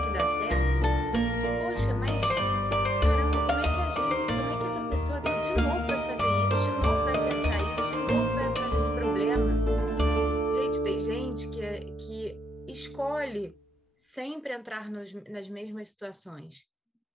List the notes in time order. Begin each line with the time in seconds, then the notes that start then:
Already playing: D2 D3 D5
0.17 D4 F4 D5
0.50 C2 F3 A#4
0.81 D4 F4 A4
1.13 A#1 A#3 A#4
1.43 F4 A#4 D5
1.75 G#1 F3
2.07 F4 A#4 D5 D#5
2.23 D5
2.30 C5
2.37 G1 G3 D5
2.71 G4 A#4 D5
2.85 C5
3.02 D2 D3 D5
3.32 G4 A#4 D5
3.49 F5
3.64 D#2 D#3 D#5
3.96 D#4 G4 A#4 D5
4.11 C5
4.28 A#1 A#3 D5
4.59 D#4 G4 A#4
4.92 D#2 D#3
5.23 D#4 G4 A#4 D#5
5.55 D2 A#3 F5
5.87 D#4 G4 A#4 D#5
6.18 G2 G3 D5
6.51 D4 G4 A#4 C5
6.81 D2 D3 D5
7.14 D4 G4 A#4 D#5
7.31 D5
7.44 D#2 D#3 D#5
7.52 D5
7.59 D#5
7.77 D#4 G4 A#4 D5
7.93 C5
8.07 A1 A#3 C5
8.40 D#4 G4 A#4
8.56 D5
8.71 D2 D3
9.02 D4 F4 A4
9.35 A1 A3
9.66 D4 F4 A4
9.78 D3
9.88 A3
9.97 D2 D4 D5
10.07 F4
10.16 A4